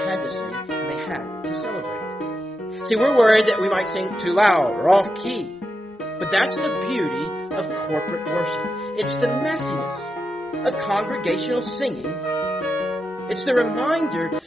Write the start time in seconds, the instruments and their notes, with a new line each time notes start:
Already playing: grand piano D#3 D#4 D#5, trumpet section A#4 C#5
0.30 grand piano F#3 F#4 A#4, trumpet section A#4 C#5
0.52 trumpet section F#4 B4
0.69 grand piano D#3 D#4 D#5, trumpet section F#4 A#4
1.07 grand piano F#3 D#4 A#4, trumpet section F4 G#4
1.44 grand piano D#3 D#4 D#5, trumpet section D#4 F#4
1.63 grand piano D#3 D#4 D#5, trumpet section F#4 B4
1.83 trumpet section G#4 B4
2.01 grand piano F#3 F#4 A#4
2.20 grand piano D#3 D#4 D#5
2.58 grand piano F#3 F#4 A#4
2.78 trumpet section A#4 C#5
2.96 grand piano E3 E4 D#5, trumpet section B4 D#5
3.34 grand piano G#3 G#4 B4, trumpet section B4 D#5
3.73 grand piano E3 E4 E5, trumpet section G#4 B4
4.10 grand piano G#3 B3 G#4, trumpet section F#4 A#4
4.48 grand piano F3 F4 F5, trumpet section E4 G#4
4.67 grand piano F3 F4 F5, trumpet section F4 A#4
4.88 trumpet section G#4 B4
5.05 grand piano G#3 G#4 A#4
5.24 grand piano F3 F4 F5
5.62 grand piano G#3 G#4 A#4
5.99 grand piano D#3 D#4 D#5
6.19 trumpet section A#4 D#5
6.37 grand piano F#3 F#4 A#4
6.56 grand piano D#3 D#4 D#5, trumpet section A#4 C#5
6.75 grand piano F#3 F#4 A#4
6.93 trumpet section F#4 A#4
7.12 grand piano F#3 F#4 A#4
7.51 grand piano D#3 D#4 D#5, trumpet section F4 G#4
7.69 grand piano D#3 D#4 D#5, trumpet section D#4 G#4
7.88 trumpet section G#4 B4
8.08 grand piano G#3 G#4 B4
8.26 grand piano D#3 D#4 D#5, trumpet section G#4 B4
8.64 grand piano G#3 G#4 B4
9.02 grand piano C#3 C#4 C#5
9.21 trumpet section G#4 D#5
9.40 grand piano F3 F4 G#4
9.59 grand piano C#3 C#4 C#5, trumpet section G#4 C#5
9.78 grand piano F3 F4 G#4
9.97 trumpet section F4 A#4
10.16 grand piano F3 F4 G#4
10.53 grand piano D#3 D#4 D#5, trumpet section F4 G#4
10.72 grand piano D#3 D#4 D#5, trumpet section G#4 C#5
10.91 trumpet section G#4 B4
11.10 grand piano G#3 G#4 B4
11.28 grand piano D#3 D#4 D#5, trumpet section G#4 B4
11.66 grand piano G#3 G#4 B4
12.04 grand piano D#3 D#4 D#5
12.24 trumpet section A#4 D#5
12.42 grand piano F#3 F#4 A#4
12.61 grand piano D#3 D#4 D#5, trumpet section A#4 C#5
12.80 grand piano F#3 F#4 A#4
13.01 trumpet section F#4 A#4
13.18 grand piano F#3 F#4 A#4
13.56 grand piano D#3 D#4 D#5, trumpet section F4 G#4
13.74 grand piano D#3 D#4 D#5, trumpet section D#4 G#4
13.96 trumpet section G#4 B4
14.13 grand piano G#3 G#4 B4
14.32 grand piano D#3 D#4 D#5, trumpet section G#4 B4